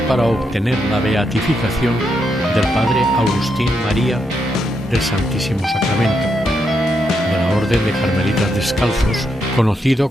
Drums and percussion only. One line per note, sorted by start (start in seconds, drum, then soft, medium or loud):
2.63 kick loud
2.63 open hi-hat medium
3.04 open hi-hat soft
3.27 snare medium
3.27 open hi-hat medium
3.68 kick medium
3.68 open hi-hat soft
3.79 snare soft
3.91 kick medium
3.91 open hi-hat medium
4.31 open hi-hat soft
4.55 snare loud
4.55 open hi-hat medium
4.95 kick medium
4.95 open hi-hat medium
5.18 kick medium
5.18 open hi-hat medium
5.58 open hi-hat medium
5.82 snare loud
5.82 open hi-hat medium
6.22 open hi-hat medium
6.46 kick medium
6.46 open hi-hat medium
6.87 open hi-hat soft
7.09 snare loud
7.09 open hi-hat medium
7.50 open hi-hat soft
7.74 kick loud
7.74 open hi-hat medium
8.15 open hi-hat soft
8.37 snare loud
8.37 open hi-hat medium
8.78 kick medium
8.78 open hi-hat soft
8.89 snare soft
9.01 kick medium
9.01 open hi-hat medium
9.41 open hi-hat soft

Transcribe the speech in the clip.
para obtener la beatificación del Padre Agustín María del Santísimo Sacramento, de la Orden de Carmelitas Descalzos, conocido